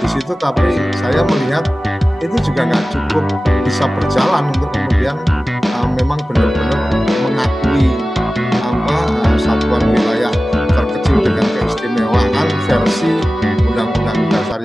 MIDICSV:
0, 0, Header, 1, 6, 480
1, 0, Start_track
1, 0, Tempo, 722892
1, 379, Time_signature, 4, 2, 24, 8
1, 9643, End_track
2, 0, Start_track
2, 0, Title_t, "Analog synth pad"
2, 0, Program_c, 0, 89
2, 0, Note_on_c, 0, 66, 76
2, 0, Note_on_c, 0, 76, 67
2, 0, Note_on_c, 0, 85, 84
2, 352, Note_off_c, 0, 76, 0
2, 353, Note_off_c, 0, 66, 0
2, 354, Note_off_c, 0, 85, 0
2, 378, Note_on_c, 0, 55, 76
2, 379, Note_on_c, 0, 78, 69
2, 381, Note_on_c, 0, 83, 82
2, 4192, Note_off_c, 0, 55, 0
2, 4193, Note_off_c, 0, 78, 0
2, 4193, Note_off_c, 0, 83, 0
2, 4221, Note_on_c, 0, 76, 70
2, 4221, Note_on_c, 0, 78, 76
2, 4221, Note_on_c, 0, 85, 85
2, 6121, Note_off_c, 0, 76, 0
2, 6136, Note_on_c, 0, 62, 70
2, 8033, Note_off_c, 0, 85, 0
2, 8034, Note_off_c, 0, 78, 0
2, 8038, Note_off_c, 0, 62, 0
2, 8059, Note_on_c, 0, 55, 76
2, 8060, Note_on_c, 0, 83, 85
2, 8061, Note_on_c, 0, 78, 73
2, 9643, Note_off_c, 0, 55, 0
2, 9643, Note_off_c, 0, 78, 0
2, 9643, Note_off_c, 0, 83, 0
2, 9643, End_track
3, 0, Start_track
3, 0, Title_t, "Lead electric guitar"
3, 0, Program_c, 1, 29
3, 4220, Note_on_c, 1, 71, 89
3, 4341, Note_off_c, 1, 71, 0
3, 4350, Note_on_c, 1, 73, 90
3, 4675, Note_off_c, 1, 73, 0
3, 4696, Note_on_c, 1, 71, 92
3, 4827, Note_off_c, 1, 71, 0
3, 4830, Note_on_c, 1, 69, 80
3, 4938, Note_on_c, 1, 66, 84
3, 4943, Note_off_c, 1, 69, 0
3, 5894, Note_off_c, 1, 66, 0
3, 5897, Note_on_c, 1, 69, 87
3, 6129, Note_off_c, 1, 69, 0
3, 6132, Note_on_c, 1, 66, 85
3, 6256, Note_off_c, 1, 66, 0
3, 6264, Note_on_c, 1, 69, 89
3, 6607, Note_off_c, 1, 69, 0
3, 6615, Note_on_c, 1, 69, 88
3, 6840, Note_off_c, 1, 69, 0
3, 6853, Note_on_c, 1, 71, 94
3, 7310, Note_off_c, 1, 71, 0
3, 7331, Note_on_c, 1, 69, 98
3, 7810, Note_off_c, 1, 69, 0
3, 7813, Note_on_c, 1, 67, 89
3, 8039, Note_off_c, 1, 67, 0
3, 8051, Note_on_c, 1, 71, 95
3, 8182, Note_off_c, 1, 71, 0
3, 8182, Note_on_c, 1, 73, 100
3, 8530, Note_off_c, 1, 73, 0
3, 8532, Note_on_c, 1, 71, 99
3, 8663, Note_on_c, 1, 69, 91
3, 8670, Note_off_c, 1, 71, 0
3, 8770, Note_off_c, 1, 69, 0
3, 8772, Note_on_c, 1, 66, 94
3, 9643, Note_off_c, 1, 66, 0
3, 9643, End_track
4, 0, Start_track
4, 0, Title_t, "Electric grand piano"
4, 0, Program_c, 2, 2
4, 0, Control_c, 2, 64, 127
4, 0, Note_on_c, 2, 57, 71
4, 0, Note_on_c, 2, 62, 66
4, 0, Note_on_c, 2, 64, 65
4, 0, Note_on_c, 2, 66, 66
4, 0, Note_on_c, 2, 73, 79
4, 347, Note_off_c, 2, 57, 0
4, 350, Note_off_c, 2, 62, 0
4, 352, Note_off_c, 2, 64, 0
4, 355, Note_off_c, 2, 66, 0
4, 357, Note_off_c, 2, 73, 0
4, 372, Note_on_c, 2, 59, 89
4, 375, Note_on_c, 2, 62, 82
4, 377, Note_on_c, 2, 66, 81
4, 379, Note_on_c, 2, 67, 82
4, 382, Note_on_c, 2, 74, 97
4, 387, Control_c, 2, 64, 0
4, 525, Control_c, 2, 64, 127
4, 715, Note_off_c, 2, 59, 0
4, 716, Note_off_c, 2, 62, 0
4, 717, Note_off_c, 2, 66, 0
4, 718, Note_off_c, 2, 67, 0
4, 720, Note_off_c, 2, 74, 0
4, 738, Note_on_c, 2, 59, 71
4, 745, Note_on_c, 2, 62, 68
4, 749, Note_on_c, 2, 66, 69
4, 755, Note_on_c, 2, 67, 67
4, 759, Note_on_c, 2, 74, 83
4, 2267, Note_off_c, 2, 59, 0
4, 2271, Note_off_c, 2, 62, 0
4, 2272, Note_off_c, 2, 66, 0
4, 2275, Note_off_c, 2, 67, 0
4, 2277, Note_off_c, 2, 74, 0
4, 2291, Note_on_c, 2, 59, 90
4, 2295, Note_on_c, 2, 62, 83
4, 2297, Note_on_c, 2, 66, 78
4, 2299, Note_on_c, 2, 67, 82
4, 2303, Note_on_c, 2, 74, 99
4, 2634, Note_off_c, 2, 59, 0
4, 2636, Note_off_c, 2, 62, 0
4, 2637, Note_off_c, 2, 66, 0
4, 2638, Note_off_c, 2, 67, 0
4, 2640, Note_off_c, 2, 74, 0
4, 2660, Note_on_c, 2, 59, 73
4, 2665, Note_on_c, 2, 62, 65
4, 2670, Note_on_c, 2, 66, 65
4, 2675, Note_on_c, 2, 67, 66
4, 2680, Note_on_c, 2, 74, 79
4, 4188, Note_off_c, 2, 59, 0
4, 4191, Note_off_c, 2, 62, 0
4, 4193, Note_off_c, 2, 66, 0
4, 4196, Note_off_c, 2, 67, 0
4, 4198, Note_off_c, 2, 74, 0
4, 4216, Note_on_c, 2, 57, 90
4, 4218, Note_on_c, 2, 62, 81
4, 4221, Note_on_c, 2, 64, 80
4, 4223, Note_on_c, 2, 66, 83
4, 4226, Control_c, 2, 64, 0
4, 4226, Note_on_c, 2, 73, 96
4, 4358, Control_c, 2, 64, 127
4, 4557, Note_off_c, 2, 57, 0
4, 4558, Note_off_c, 2, 62, 0
4, 4559, Note_off_c, 2, 64, 0
4, 4560, Note_off_c, 2, 66, 0
4, 4562, Note_off_c, 2, 73, 0
4, 4580, Note_on_c, 2, 57, 71
4, 4585, Note_on_c, 2, 62, 66
4, 4591, Note_on_c, 2, 64, 66
4, 4595, Note_on_c, 2, 66, 67
4, 4601, Note_on_c, 2, 73, 83
4, 6108, Note_off_c, 2, 57, 0
4, 6111, Note_off_c, 2, 62, 0
4, 6113, Note_off_c, 2, 64, 0
4, 6116, Note_off_c, 2, 66, 0
4, 6118, Note_off_c, 2, 73, 0
4, 6134, Note_on_c, 2, 57, 90
4, 6138, Note_on_c, 2, 62, 81
4, 6140, Note_on_c, 2, 64, 81
4, 6141, Note_on_c, 2, 66, 83
4, 6146, Note_on_c, 2, 73, 96
4, 6476, Note_off_c, 2, 57, 0
4, 6478, Note_off_c, 2, 62, 0
4, 6479, Note_off_c, 2, 64, 0
4, 6479, Note_off_c, 2, 66, 0
4, 6482, Note_off_c, 2, 73, 0
4, 6498, Note_on_c, 2, 57, 74
4, 6504, Note_on_c, 2, 62, 67
4, 6509, Note_on_c, 2, 64, 70
4, 6514, Note_on_c, 2, 78, 67
4, 6518, Note_on_c, 2, 73, 80
4, 8027, Note_off_c, 2, 57, 0
4, 8030, Note_off_c, 2, 62, 0
4, 8033, Note_off_c, 2, 64, 0
4, 8035, Note_off_c, 2, 78, 0
4, 8037, Note_off_c, 2, 73, 0
4, 8054, Note_on_c, 2, 59, 91
4, 8057, Note_on_c, 2, 62, 81
4, 8059, Note_on_c, 2, 66, 84
4, 8061, Note_on_c, 2, 67, 83
4, 8064, Note_on_c, 2, 71, 100
4, 8068, Control_c, 2, 64, 0
4, 8195, Control_c, 2, 64, 127
4, 8396, Note_off_c, 2, 59, 0
4, 8397, Note_off_c, 2, 62, 0
4, 8398, Note_off_c, 2, 66, 0
4, 8399, Note_off_c, 2, 67, 0
4, 8401, Note_off_c, 2, 71, 0
4, 8421, Note_on_c, 2, 59, 74
4, 8425, Note_on_c, 2, 62, 67
4, 8430, Note_on_c, 2, 78, 69
4, 8435, Note_on_c, 2, 55, 67
4, 8441, Note_on_c, 2, 74, 80
4, 9643, Note_off_c, 2, 55, 0
4, 9643, Note_off_c, 2, 59, 0
4, 9643, Note_off_c, 2, 62, 0
4, 9643, Note_off_c, 2, 74, 0
4, 9643, Note_off_c, 2, 78, 0
4, 9643, End_track
5, 0, Start_track
5, 0, Title_t, "Slap bass"
5, 0, Program_c, 3, 36
5, 25, Note_on_c, 3, 33, 90
5, 97, Note_off_c, 3, 33, 0
5, 378, Note_on_c, 3, 43, 96
5, 462, Note_off_c, 3, 43, 0
5, 507, Note_on_c, 3, 43, 83
5, 749, Note_on_c, 3, 31, 83
5, 759, Note_off_c, 3, 43, 0
5, 819, Note_off_c, 3, 31, 0
5, 1226, Note_on_c, 3, 43, 93
5, 1298, Note_off_c, 3, 43, 0
5, 1573, Note_on_c, 3, 31, 92
5, 1659, Note_off_c, 3, 31, 0
5, 1704, Note_on_c, 3, 52, 86
5, 1852, Note_off_c, 3, 52, 0
5, 1948, Note_on_c, 3, 38, 91
5, 2059, Note_off_c, 3, 38, 0
5, 2059, Note_on_c, 3, 43, 81
5, 2219, Note_off_c, 3, 43, 0
5, 2296, Note_on_c, 3, 43, 95
5, 2381, Note_off_c, 3, 43, 0
5, 2426, Note_on_c, 3, 43, 83
5, 2666, Note_on_c, 3, 31, 79
5, 2676, Note_off_c, 3, 43, 0
5, 2737, Note_off_c, 3, 31, 0
5, 3148, Note_on_c, 3, 43, 90
5, 3219, Note_off_c, 3, 43, 0
5, 3258, Note_on_c, 3, 43, 95
5, 3342, Note_off_c, 3, 43, 0
5, 3499, Note_on_c, 3, 38, 88
5, 3582, Note_off_c, 3, 38, 0
5, 3628, Note_on_c, 3, 47, 95
5, 3699, Note_off_c, 3, 47, 0
5, 3867, Note_on_c, 3, 31, 91
5, 3938, Note_off_c, 3, 31, 0
5, 4219, Note_on_c, 3, 38, 94
5, 4302, Note_off_c, 3, 38, 0
5, 4347, Note_on_c, 3, 38, 85
5, 4588, Note_on_c, 3, 33, 80
5, 4598, Note_off_c, 3, 38, 0
5, 4658, Note_off_c, 3, 33, 0
5, 5069, Note_on_c, 3, 38, 92
5, 5139, Note_off_c, 3, 38, 0
5, 5419, Note_on_c, 3, 33, 93
5, 5502, Note_off_c, 3, 33, 0
5, 5550, Note_on_c, 3, 47, 90
5, 5695, Note_off_c, 3, 47, 0
5, 5793, Note_on_c, 3, 33, 91
5, 5901, Note_off_c, 3, 33, 0
5, 5901, Note_on_c, 3, 38, 82
5, 6061, Note_off_c, 3, 38, 0
5, 6139, Note_on_c, 3, 38, 92
5, 6222, Note_off_c, 3, 38, 0
5, 6273, Note_on_c, 3, 38, 85
5, 6512, Note_on_c, 3, 33, 81
5, 6522, Note_off_c, 3, 38, 0
5, 6581, Note_off_c, 3, 33, 0
5, 6990, Note_on_c, 3, 38, 96
5, 7059, Note_off_c, 3, 38, 0
5, 7099, Note_on_c, 3, 38, 95
5, 7182, Note_off_c, 3, 38, 0
5, 7340, Note_on_c, 3, 33, 87
5, 7422, Note_off_c, 3, 33, 0
5, 7468, Note_on_c, 3, 42, 96
5, 7539, Note_off_c, 3, 42, 0
5, 7709, Note_on_c, 3, 33, 91
5, 7779, Note_off_c, 3, 33, 0
5, 8060, Note_on_c, 3, 43, 99
5, 8143, Note_off_c, 3, 43, 0
5, 8187, Note_on_c, 3, 43, 84
5, 8429, Note_on_c, 3, 31, 83
5, 8439, Note_off_c, 3, 43, 0
5, 8499, Note_off_c, 3, 31, 0
5, 8910, Note_on_c, 3, 43, 92
5, 8979, Note_off_c, 3, 43, 0
5, 9259, Note_on_c, 3, 31, 97
5, 9342, Note_off_c, 3, 31, 0
5, 9391, Note_on_c, 3, 52, 91
5, 9535, Note_off_c, 3, 52, 0
5, 9643, End_track
6, 0, Start_track
6, 0, Title_t, "Drums"
6, 29, Note_on_c, 9, 42, 26
6, 95, Note_off_c, 9, 42, 0
6, 137, Note_on_c, 9, 42, 93
6, 203, Note_off_c, 9, 42, 0
6, 268, Note_on_c, 9, 42, 54
6, 335, Note_off_c, 9, 42, 0
6, 378, Note_on_c, 9, 42, 52
6, 379, Note_on_c, 9, 36, 118
6, 445, Note_off_c, 9, 36, 0
6, 445, Note_off_c, 9, 42, 0
6, 508, Note_on_c, 9, 42, 25
6, 575, Note_off_c, 9, 42, 0
6, 617, Note_on_c, 9, 42, 91
6, 683, Note_off_c, 9, 42, 0
6, 747, Note_on_c, 9, 42, 54
6, 814, Note_off_c, 9, 42, 0
6, 856, Note_on_c, 9, 38, 118
6, 856, Note_on_c, 9, 42, 52
6, 923, Note_off_c, 9, 38, 0
6, 923, Note_off_c, 9, 42, 0
6, 988, Note_on_c, 9, 42, 25
6, 1055, Note_off_c, 9, 42, 0
6, 1097, Note_on_c, 9, 42, 90
6, 1098, Note_on_c, 9, 36, 61
6, 1163, Note_off_c, 9, 42, 0
6, 1164, Note_off_c, 9, 36, 0
6, 1227, Note_on_c, 9, 42, 52
6, 1293, Note_off_c, 9, 42, 0
6, 1337, Note_on_c, 9, 36, 124
6, 1337, Note_on_c, 9, 42, 51
6, 1403, Note_off_c, 9, 42, 0
6, 1404, Note_off_c, 9, 36, 0
6, 1468, Note_on_c, 9, 42, 26
6, 1534, Note_off_c, 9, 42, 0
6, 1577, Note_on_c, 9, 42, 89
6, 1643, Note_off_c, 9, 42, 0
6, 1707, Note_on_c, 9, 42, 51
6, 1774, Note_off_c, 9, 42, 0
6, 1817, Note_on_c, 9, 38, 116
6, 1817, Note_on_c, 9, 42, 53
6, 1883, Note_off_c, 9, 38, 0
6, 1883, Note_off_c, 9, 42, 0
6, 1947, Note_on_c, 9, 42, 26
6, 2013, Note_off_c, 9, 42, 0
6, 2057, Note_on_c, 9, 42, 91
6, 2123, Note_off_c, 9, 42, 0
6, 2187, Note_on_c, 9, 42, 52
6, 2254, Note_off_c, 9, 42, 0
6, 2296, Note_on_c, 9, 42, 51
6, 2297, Note_on_c, 9, 36, 121
6, 2362, Note_off_c, 9, 42, 0
6, 2364, Note_off_c, 9, 36, 0
6, 2427, Note_on_c, 9, 42, 25
6, 2493, Note_off_c, 9, 42, 0
6, 2536, Note_on_c, 9, 42, 85
6, 2602, Note_off_c, 9, 42, 0
6, 2666, Note_on_c, 9, 42, 51
6, 2732, Note_off_c, 9, 42, 0
6, 2776, Note_on_c, 9, 38, 113
6, 2776, Note_on_c, 9, 42, 49
6, 2843, Note_off_c, 9, 38, 0
6, 2843, Note_off_c, 9, 42, 0
6, 2908, Note_on_c, 9, 42, 25
6, 2974, Note_off_c, 9, 42, 0
6, 3015, Note_on_c, 9, 42, 89
6, 3018, Note_on_c, 9, 36, 61
6, 3081, Note_off_c, 9, 42, 0
6, 3084, Note_off_c, 9, 36, 0
6, 3147, Note_on_c, 9, 42, 51
6, 3213, Note_off_c, 9, 42, 0
6, 3255, Note_on_c, 9, 42, 50
6, 3258, Note_on_c, 9, 36, 123
6, 3322, Note_off_c, 9, 42, 0
6, 3325, Note_off_c, 9, 36, 0
6, 3386, Note_on_c, 9, 42, 25
6, 3452, Note_off_c, 9, 42, 0
6, 3497, Note_on_c, 9, 42, 87
6, 3498, Note_on_c, 9, 36, 107
6, 3563, Note_off_c, 9, 42, 0
6, 3565, Note_off_c, 9, 36, 0
6, 3629, Note_on_c, 9, 42, 48
6, 3696, Note_off_c, 9, 42, 0
6, 3738, Note_on_c, 9, 38, 117
6, 3738, Note_on_c, 9, 42, 51
6, 3804, Note_off_c, 9, 38, 0
6, 3804, Note_off_c, 9, 42, 0
6, 3868, Note_on_c, 9, 42, 25
6, 3934, Note_off_c, 9, 42, 0
6, 3977, Note_on_c, 9, 42, 87
6, 3979, Note_on_c, 9, 36, 63
6, 4043, Note_off_c, 9, 42, 0
6, 4046, Note_off_c, 9, 36, 0
6, 4109, Note_on_c, 9, 42, 50
6, 4175, Note_off_c, 9, 42, 0
6, 4219, Note_on_c, 9, 42, 50
6, 4219, Note_on_c, 9, 63, 42
6, 4220, Note_on_c, 9, 36, 115
6, 4285, Note_off_c, 9, 42, 0
6, 4285, Note_off_c, 9, 63, 0
6, 4286, Note_off_c, 9, 36, 0
6, 4349, Note_on_c, 9, 42, 23
6, 4349, Note_on_c, 9, 63, 25
6, 4415, Note_off_c, 9, 42, 0
6, 4415, Note_off_c, 9, 63, 0
6, 4459, Note_on_c, 9, 42, 85
6, 4525, Note_off_c, 9, 42, 0
6, 4591, Note_on_c, 9, 42, 48
6, 4591, Note_on_c, 9, 63, 52
6, 4657, Note_off_c, 9, 42, 0
6, 4657, Note_off_c, 9, 63, 0
6, 4699, Note_on_c, 9, 38, 112
6, 4699, Note_on_c, 9, 42, 48
6, 4699, Note_on_c, 9, 63, 42
6, 4765, Note_off_c, 9, 38, 0
6, 4765, Note_off_c, 9, 42, 0
6, 4765, Note_off_c, 9, 63, 0
6, 4829, Note_on_c, 9, 42, 24
6, 4829, Note_on_c, 9, 63, 25
6, 4895, Note_off_c, 9, 42, 0
6, 4895, Note_off_c, 9, 63, 0
6, 4938, Note_on_c, 9, 42, 84
6, 4941, Note_on_c, 9, 36, 60
6, 5004, Note_off_c, 9, 42, 0
6, 5007, Note_off_c, 9, 36, 0
6, 5070, Note_on_c, 9, 42, 50
6, 5070, Note_on_c, 9, 63, 51
6, 5137, Note_off_c, 9, 42, 0
6, 5137, Note_off_c, 9, 63, 0
6, 5179, Note_on_c, 9, 42, 47
6, 5179, Note_on_c, 9, 63, 43
6, 5181, Note_on_c, 9, 36, 120
6, 5246, Note_off_c, 9, 42, 0
6, 5246, Note_off_c, 9, 63, 0
6, 5247, Note_off_c, 9, 36, 0
6, 5309, Note_on_c, 9, 42, 24
6, 5309, Note_on_c, 9, 63, 25
6, 5376, Note_off_c, 9, 42, 0
6, 5376, Note_off_c, 9, 63, 0
6, 5418, Note_on_c, 9, 42, 85
6, 5484, Note_off_c, 9, 42, 0
6, 5549, Note_on_c, 9, 42, 49
6, 5549, Note_on_c, 9, 63, 51
6, 5615, Note_off_c, 9, 42, 0
6, 5615, Note_off_c, 9, 63, 0
6, 5658, Note_on_c, 9, 38, 115
6, 5658, Note_on_c, 9, 42, 49
6, 5658, Note_on_c, 9, 63, 43
6, 5725, Note_off_c, 9, 38, 0
6, 5725, Note_off_c, 9, 42, 0
6, 5725, Note_off_c, 9, 63, 0
6, 5790, Note_on_c, 9, 42, 24
6, 5790, Note_on_c, 9, 63, 26
6, 5856, Note_off_c, 9, 42, 0
6, 5856, Note_off_c, 9, 63, 0
6, 5899, Note_on_c, 9, 42, 87
6, 5965, Note_off_c, 9, 42, 0
6, 6029, Note_on_c, 9, 42, 49
6, 6029, Note_on_c, 9, 63, 50
6, 6095, Note_off_c, 9, 42, 0
6, 6095, Note_off_c, 9, 63, 0
6, 6138, Note_on_c, 9, 42, 49
6, 6138, Note_on_c, 9, 63, 43
6, 6140, Note_on_c, 9, 36, 112
6, 6205, Note_off_c, 9, 42, 0
6, 6205, Note_off_c, 9, 63, 0
6, 6207, Note_off_c, 9, 36, 0
6, 6271, Note_on_c, 9, 42, 23
6, 6271, Note_on_c, 9, 63, 25
6, 6337, Note_off_c, 9, 42, 0
6, 6337, Note_off_c, 9, 63, 0
6, 6382, Note_on_c, 9, 42, 85
6, 6448, Note_off_c, 9, 42, 0
6, 6511, Note_on_c, 9, 42, 48
6, 6511, Note_on_c, 9, 63, 52
6, 6578, Note_off_c, 9, 42, 0
6, 6578, Note_off_c, 9, 63, 0
6, 6621, Note_on_c, 9, 38, 105
6, 6621, Note_on_c, 9, 42, 48
6, 6621, Note_on_c, 9, 63, 43
6, 6687, Note_off_c, 9, 38, 0
6, 6687, Note_off_c, 9, 42, 0
6, 6687, Note_off_c, 9, 63, 0
6, 6751, Note_on_c, 9, 42, 25
6, 6751, Note_on_c, 9, 63, 26
6, 6818, Note_off_c, 9, 42, 0
6, 6818, Note_off_c, 9, 63, 0
6, 6860, Note_on_c, 9, 36, 56
6, 6861, Note_on_c, 9, 42, 88
6, 6927, Note_off_c, 9, 36, 0
6, 6927, Note_off_c, 9, 42, 0
6, 6991, Note_on_c, 9, 42, 48
6, 6991, Note_on_c, 9, 63, 53
6, 7057, Note_off_c, 9, 42, 0
6, 7057, Note_off_c, 9, 63, 0
6, 7100, Note_on_c, 9, 36, 110
6, 7100, Note_on_c, 9, 42, 48
6, 7100, Note_on_c, 9, 63, 44
6, 7166, Note_off_c, 9, 36, 0
6, 7167, Note_off_c, 9, 42, 0
6, 7167, Note_off_c, 9, 63, 0
6, 7232, Note_on_c, 9, 42, 24
6, 7232, Note_on_c, 9, 63, 26
6, 7299, Note_off_c, 9, 42, 0
6, 7299, Note_off_c, 9, 63, 0
6, 7340, Note_on_c, 9, 36, 99
6, 7343, Note_on_c, 9, 42, 82
6, 7407, Note_off_c, 9, 36, 0
6, 7409, Note_off_c, 9, 42, 0
6, 7474, Note_on_c, 9, 42, 47
6, 7474, Note_on_c, 9, 63, 52
6, 7540, Note_off_c, 9, 42, 0
6, 7540, Note_off_c, 9, 63, 0
6, 7582, Note_on_c, 9, 38, 109
6, 7582, Note_on_c, 9, 42, 48
6, 7582, Note_on_c, 9, 63, 44
6, 7649, Note_off_c, 9, 38, 0
6, 7649, Note_off_c, 9, 42, 0
6, 7649, Note_off_c, 9, 63, 0
6, 7714, Note_on_c, 9, 42, 24
6, 7714, Note_on_c, 9, 63, 26
6, 7780, Note_off_c, 9, 42, 0
6, 7780, Note_off_c, 9, 63, 0
6, 7821, Note_on_c, 9, 42, 85
6, 7888, Note_off_c, 9, 42, 0
6, 7953, Note_on_c, 9, 42, 47
6, 7953, Note_on_c, 9, 63, 54
6, 8019, Note_off_c, 9, 42, 0
6, 8019, Note_off_c, 9, 63, 0
6, 8060, Note_on_c, 9, 36, 114
6, 8061, Note_on_c, 9, 42, 51
6, 8061, Note_on_c, 9, 63, 48
6, 8126, Note_off_c, 9, 36, 0
6, 8127, Note_off_c, 9, 42, 0
6, 8127, Note_off_c, 9, 63, 0
6, 8190, Note_on_c, 9, 42, 25
6, 8190, Note_on_c, 9, 63, 26
6, 8257, Note_off_c, 9, 42, 0
6, 8257, Note_off_c, 9, 63, 0
6, 8300, Note_on_c, 9, 42, 90
6, 8367, Note_off_c, 9, 42, 0
6, 8432, Note_on_c, 9, 42, 50
6, 8432, Note_on_c, 9, 63, 55
6, 8498, Note_off_c, 9, 42, 0
6, 8498, Note_off_c, 9, 63, 0
6, 8542, Note_on_c, 9, 38, 107
6, 8542, Note_on_c, 9, 42, 50
6, 8542, Note_on_c, 9, 63, 46
6, 8608, Note_off_c, 9, 38, 0
6, 8608, Note_off_c, 9, 42, 0
6, 8608, Note_off_c, 9, 63, 0
6, 8673, Note_on_c, 9, 42, 25
6, 8673, Note_on_c, 9, 63, 28
6, 8739, Note_off_c, 9, 42, 0
6, 8739, Note_off_c, 9, 63, 0
6, 8780, Note_on_c, 9, 36, 57
6, 8781, Note_on_c, 9, 42, 89
6, 8847, Note_off_c, 9, 36, 0
6, 8847, Note_off_c, 9, 42, 0
6, 8913, Note_on_c, 9, 42, 52
6, 8913, Note_on_c, 9, 63, 57
6, 8979, Note_off_c, 9, 42, 0
6, 8979, Note_off_c, 9, 63, 0
6, 9020, Note_on_c, 9, 36, 112
6, 9021, Note_on_c, 9, 42, 50
6, 9021, Note_on_c, 9, 63, 46
6, 9086, Note_off_c, 9, 36, 0
6, 9088, Note_off_c, 9, 42, 0
6, 9088, Note_off_c, 9, 63, 0
6, 9154, Note_on_c, 9, 42, 25
6, 9154, Note_on_c, 9, 63, 27
6, 9221, Note_off_c, 9, 42, 0
6, 9221, Note_off_c, 9, 63, 0
6, 9262, Note_on_c, 9, 42, 86
6, 9329, Note_off_c, 9, 42, 0
6, 9393, Note_on_c, 9, 42, 49
6, 9393, Note_on_c, 9, 63, 55
6, 9459, Note_off_c, 9, 42, 0
6, 9459, Note_off_c, 9, 63, 0
6, 9501, Note_on_c, 9, 38, 110
6, 9501, Note_on_c, 9, 42, 51
6, 9501, Note_on_c, 9, 63, 46
6, 9567, Note_off_c, 9, 38, 0
6, 9567, Note_off_c, 9, 42, 0
6, 9567, Note_off_c, 9, 63, 0
6, 9643, End_track
0, 0, End_of_file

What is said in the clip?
di situ tapi saya melihat itu juga nggak cukup bisa berjalan untuk kemudian uh, memang benar-benar mengakui apa uh, satuan wilayah terkecil hmm. dengan keistimewaan versi Undang-Undang Dasar